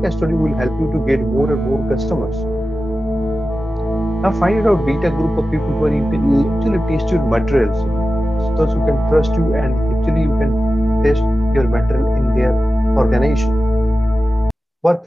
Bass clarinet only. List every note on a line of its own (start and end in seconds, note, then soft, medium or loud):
0.00 0.30 E3 medium
0.30 1.07 E3 loud
1.36 1.91 D3 loud
1.89 2.40 C#3 medium
2.41 2.96 C#3 medium
2.94 3.50 D3 medium
3.49 5.59 E3 loud
5.58 6.13 F3 loud
6.11 6.64 E3 medium
6.66 7.40 E3 medium
7.69 8.18 F3 medium
8.22 8.77 F3 medium
8.75 9.54 E3 medium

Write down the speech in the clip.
case study will help you to get more and more customers. Now find out beta group of people who you can actually test your materials. Those who can trust you and actually you can test your material in their organization. Work